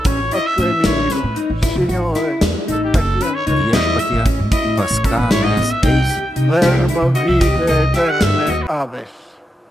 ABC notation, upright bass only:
X:1
M:11/8
L:1/16
Q:1/4=114
K:Ador
V:1 name="Upright bass" clef=bass
A,,,2 z2 A,, z A,,,2 z A,, z A,,,2 ^C,, A,,,2 z2 E,, z A,,,2 | F,,,2 z2 ^C,, z E,,2 z A,,,2 A,, z A,, z A,,, z A,,,3 A,,, z | C,,2 z2 C, z C,,2 z C, z C,,2 _E,, C,,2 z2 G,, z E,,2 |]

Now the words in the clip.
atquemibimus, Signore, a chi andremo? Viešpatie, pas ką mes eisime? Verba vita eterne aves.